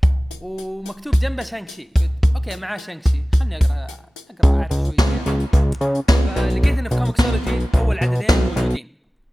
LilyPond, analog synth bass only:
\new Staff \with { instrumentName = "Analog synth bass" } { \clef bass \time 4/4 \key cis \phrygian \tempo 4 = 109 r1 | r1 | cis,8 cis,8 cis,8 cis,8 cis,8 cis8 cis,8 b,,8~ | b,,8 b,,8 b,,8 b,,8 b,,8 b,8 b,,8 b,,8 | }